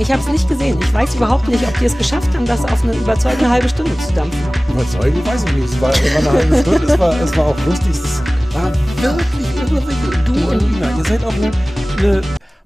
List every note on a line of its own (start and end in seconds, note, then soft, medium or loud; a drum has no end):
0.00 0.07 A2 loud
0.00 12.37 B3 medium
0.00 12.37 F#4 medium
0.00 12.37 D5 medium
0.00 5.52 B5 medium
0.00 closed hi-hat soft
0.14 0.33 B1 medium
0.14 0.21 C3 loud
0.14 snare medium
0.14 closed hi-hat medium
0.14 open hi-hat medium
0.14 high conga medium
0.26 0.32 D4 loud
0.26 snare soft
0.26 closed hi-hat medium
0.37 0.47 F#3 medium
0.37 kick loud
0.37 closed hi-hat medium
0.37 ride medium
0.49 0.53 C3 medium
0.49 snare medium
0.49 high conga medium
0.60 0.80 B1 loud
0.60 0.75 D3 medium
0.60 snare soft
0.60 closed hi-hat medium
0.60 open hi-hat loud
0.73 0.79 B2 medium
0.73 closed hi-hat medium
0.83 1.03 B1 medium
0.83 0.91 B3 medium
0.83 kick loud
0.83 snare loud
0.83 clap loud
0.83 closed hi-hat medium
0.83 ride medium
0.83 high conga medium
0.96 1.00 A2 loud
0.96 closed hi-hat soft
1.07 1.26 B1 loud
1.07 1.14 B2 medium
1.07 closed hi-hat medium
1.07 open hi-hat loud
1.19 1.25 B2 medium
1.19 closed hi-hat medium
1.19 closed hi-hat soft
1.19 high conga medium
1.30 1.41 B2 medium
1.30 kick loud
1.30 closed hi-hat medium
1.30 ride medium
1.43 1.49 A3 medium
1.43 snare medium
1.53 1.73 B1 loud
1.53 1.68 B3 loud
1.53 snare medium
1.53 closed hi-hat medium
1.53 open hi-hat loud
1.53 high conga medium
1.66 1.72 B2 medium
1.66 closed hi-hat soft
1.76 1.84 B3 medium
1.76 kick loud
1.76 snare loud
1.76 clap loud
1.76 closed hi-hat medium
1.76 ride medium
1.89 1.93 A2 loud
1.89 closed hi-hat soft
1.89 high conga medium
2.00 2.19 B1 medium
2.00 2.07 C3 loud
2.00 closed hi-hat medium
2.00 open hi-hat medium
2.12 2.18 D4 loud
2.12 snare soft
2.12 closed hi-hat medium
2.23 2.34 F#3 medium
2.23 kick loud
2.23 closed hi-hat medium
2.23 ride medium
2.23 high conga medium
2.36 2.39 C3 medium
2.46 2.66 B1 loud
2.46 2.60 D3 medium
2.46 snare soft
2.46 closed hi-hat medium
2.46 open hi-hat loud
2.59 2.65 B2 medium
2.59 closed hi-hat medium
2.59 high conga medium
2.69 2.89 B1 loud
2.69 2.77 B3 medium
2.69 kick loud
2.69 snare loud
2.69 clap loud
2.69 closed hi-hat medium
2.69 ride medium
2.82 2.86 A2 loud
2.82 closed hi-hat soft
2.93 3.12 B1 loud
2.93 3.00 B2 medium
2.93 closed hi-hat medium
2.93 open hi-hat medium
2.93 high conga medium
3.05 3.11 B2 medium
3.05 closed hi-hat medium
3.16 3.27 B2 medium
3.16 kick loud
3.16 closed hi-hat medium
3.16 ride medium
3.29 3.35 A3 medium
3.29 snare medium
3.29 high conga medium
3.39 3.59 B1 medium
3.39 3.54 B3 loud
3.39 snare medium
3.39 closed hi-hat medium
3.39 open hi-hat loud
3.52 3.58 B2 medium
3.52 closed hi-hat soft
3.62 3.70 B3 medium
3.62 kick loud
3.62 snare loud
3.62 clap loud
3.62 closed hi-hat medium
3.62 ride medium
3.62 high conga medium
3.75 3.79 A2 loud
3.75 closed hi-hat soft
3.86 4.05 B1 medium
3.86 3.93 C3 loud
3.86 snare medium
3.86 closed hi-hat medium
3.86 open hi-hat medium
3.98 4.04 D4 loud
3.98 snare soft
3.98 closed hi-hat soft
3.98 high conga medium
4.09 4.20 F#3 medium
4.09 kick loud
4.09 closed hi-hat loud
4.09 closed hi-hat medium
4.09 ride medium
4.22 4.25 C3 medium
4.22 snare soft
4.32 4.52 B1 loud
4.32 4.47 D3 medium
4.32 snare soft
4.32 closed hi-hat medium
4.32 open hi-hat loud
4.32 high conga medium
4.45 4.51 B2 medium
4.45 closed hi-hat medium
4.55 4.75 F#1 loud
4.55 4.63 B3 medium
4.55 kick loud
4.55 snare loud
4.55 clap loud
4.55 closed hi-hat medium
4.55 ride medium
4.68 4.72 A2 loud
4.68 closed hi-hat soft
4.68 high conga medium
4.79 4.98 B1 loud
4.79 4.86 B2 medium
4.79 closed hi-hat medium
4.79 open hi-hat loud
4.91 4.97 B2 medium
4.91 closed hi-hat soft
4.91 closed hi-hat medium
5.01 5.13 B2 medium
5.01 kick loud
5.01 closed hi-hat medium
5.01 ride medium
5.15 5.21 A3 medium
5.15 snare medium
5.15 high conga medium
5.25 5.45 B1 loud
5.25 5.40 B3 loud
5.25 snare medium
5.25 closed hi-hat medium
5.25 open hi-hat loud
5.38 5.44 B2 medium
5.38 closed hi-hat medium
5.48 5.56 B3 medium
5.48 12.37 E6 medium
5.48 kick loud
5.48 snare loud
5.48 clap loud
5.48 closed hi-hat loud
5.48 closed hi-hat medium
5.48 ride medium
5.48 high conga medium
5.61 5.65 A2 loud
5.61 closed hi-hat soft
5.72 5.91 B1 medium
5.72 5.79 C3 loud
5.72 closed hi-hat medium
5.72 open hi-hat medium
5.84 5.90 D4 loud
5.84 snare soft
5.84 closed hi-hat medium
5.84 high conga medium
5.95 6.06 F#3 medium
5.95 kick loud
5.95 closed hi-hat medium
5.95 closed hi-hat loud
5.95 ride medium
6.08 6.11 C3 medium
6.18 6.38 B1 loud
6.18 6.33 D3 medium
6.18 snare soft
6.18 closed hi-hat medium
6.18 open hi-hat loud
6.18 high conga medium
6.31 6.37 B2 medium
6.31 closed hi-hat medium
6.41 6.61 B1 loud
6.41 6.49 B3 medium
6.41 kick loud
6.41 snare loud
6.41 clap loud
6.41 closed hi-hat medium
6.41 ride medium
6.54 6.58 A2 loud
6.54 closed hi-hat soft
6.54 high conga medium
6.65 6.84 B1 loud
6.65 6.72 B2 medium
6.65 closed hi-hat medium
6.65 open hi-hat medium
6.78 6.83 B2 medium
6.78 closed hi-hat medium
6.88 6.99 B2 medium
6.88 kick loud
6.88 closed hi-hat medium
6.88 ride medium
6.88 high conga medium
7.01 7.07 A3 medium
7.01 snare medium
7.11 7.31 B1 loud
7.11 7.26 B3 loud
7.11 closed hi-hat medium
7.11 open hi-hat loud
7.24 7.30 B2 medium
7.24 closed hi-hat soft
7.24 closed hi-hat medium
7.24 high conga medium
7.34 7.42 B3 medium
7.34 kick loud
7.34 snare loud
7.34 clap loud
7.34 closed hi-hat medium
7.34 ride medium
7.47 7.51 A2 loud
7.47 closed hi-hat soft
7.57 7.77 B1 medium
7.57 7.65 C3 loud
7.57 snare medium
7.57 closed hi-hat medium
7.57 open hi-hat medium
7.57 high conga medium
7.70 7.76 D4 loud
7.70 snare soft
7.70 closed hi-hat medium
7.81 7.92 F#3 medium
7.81 kick loud
7.81 closed hi-hat medium
7.81 ride medium
7.94 7.97 C3 medium
7.94 snare soft
7.94 high conga medium
8.04 8.24 B1 loud
8.04 8.19 D3 medium
8.04 snare soft
8.04 closed hi-hat medium
8.04 open hi-hat loud
8.17 8.23 B2 medium
8.17 closed hi-hat medium
8.27 8.47 B1 loud
8.27 8.35 B3 medium
8.27 kick loud
8.27 snare loud
8.27 clap loud
8.27 closed hi-hat medium
8.27 ride medium
8.27 high conga medium
8.40 8.44 A2 loud
8.40 closed hi-hat soft
8.50 8.70 B1 loud
8.50 8.58 B2 medium
8.50 closed hi-hat medium
8.50 open hi-hat medium
8.64 8.69 B2 medium
8.64 closed hi-hat soft
8.64 closed hi-hat medium
8.64 high conga medium
8.74 8.85 B2 medium
8.74 kick loud
8.74 closed hi-hat medium
8.74 ride medium
8.87 8.93 A3 medium
8.87 snare medium
8.97 9.17 B1 medium
8.97 9.12 B3 loud
8.97 snare medium
8.97 closed hi-hat medium
8.97 open hi-hat loud
8.97 high conga medium
9.10 9.16 B2 medium
9.10 closed hi-hat medium
9.20 9.28 B3 medium
9.20 kick loud
9.20 snare loud
9.20 clap loud
9.20 closed hi-hat medium
9.20 ride medium
9.33 9.37 A2 loud
9.33 closed hi-hat soft
9.33 high conga medium
9.44 9.63 B1 medium
9.44 9.51 C3 loud
9.44 closed hi-hat medium
9.44 open hi-hat medium
9.57 9.62 D4 loud
9.57 snare soft
9.57 closed hi-hat medium
9.67 9.78 F#3 medium
9.67 kick loud
9.67 closed hi-hat loud
9.67 closed hi-hat medium
9.67 ride medium
9.67 high conga medium
9.80 9.83 C3 medium
9.90 10.10 B1 loud
9.90 10.05 D3 medium
9.90 snare medium
9.90 closed hi-hat medium
9.90 open hi-hat loud
10.03 10.09 B2 medium
10.03 snare loud
10.03 closed hi-hat medium
10.03 high conga medium
10.13 10.33 B1 loud
10.13 10.21 B3 medium
10.13 kick loud
10.13 snare loud
10.13 clap loud
10.13 closed hi-hat medium
10.13 ride medium
10.26 10.30 A2 loud
10.26 closed hi-hat soft
10.37 10.56 B1 loud
10.37 10.44 B2 medium
10.37 closed hi-hat medium
10.37 open hi-hat medium
10.37 high conga medium
10.49 10.55 B2 medium
10.49 closed hi-hat medium
10.60 10.71 B2 medium
10.60 kick loud
10.60 closed hi-hat medium
10.60 ride medium
10.73 10.79 A3 medium
10.73 snare medium
10.73 closed hi-hat soft
10.73 high conga medium
10.83 11.03 B1 loud
10.83 10.98 B3 loud
10.83 snare medium
10.83 closed hi-hat medium
10.83 open hi-hat loud
10.95 11.02 B2 medium
10.95 closed hi-hat soft
10.95 closed hi-hat medium
11.06 11.14 B3 medium
11.06 kick loud
11.06 snare loud
11.06 clap loud
11.06 closed hi-hat medium
11.06 ride medium
11.06 high conga medium
11.19 11.23 A2 loud
11.19 closed hi-hat soft
11.30 11.50 B1 medium
11.30 11.37 C3 loud
11.30 snare medium
11.30 closed hi-hat medium
11.30 open hi-hat medium
11.42 11.48 D4 loud
11.42 snare soft
11.42 closed hi-hat medium
11.42 high conga medium
11.52 11.64 F#3 medium
11.52 kick loud
11.52 snare loud
11.52 closed hi-hat medium
11.52 ride medium
11.66 11.69 C3 medium
11.66 snare loud
11.66 closed hi-hat medium
11.66 closed hi-hat soft
11.76 11.96 F#1 loud
11.76 11.83 B2 loud
11.76 snare loud
11.76 snare soft
11.76 closed hi-hat medium
11.76 open hi-hat loud
11.76 high conga medium
11.89 11.95 D3 medium
11.89 snare loud
11.89 closed hi-hat medium
11.99 12.19 B1 medium
11.99 12.07 B2 medium
11.99 kick loud
11.99 clap loud
11.99 closed hi-hat medium
11.99 ride medium
12.12 12.16 B2 loud
12.12 closed hi-hat soft
12.12 high conga medium
12.23 12.37 B1 medium
12.23 12.37 D3 medium
12.23 snare loud
12.23 closed hi-hat medium
12.23 open hi-hat medium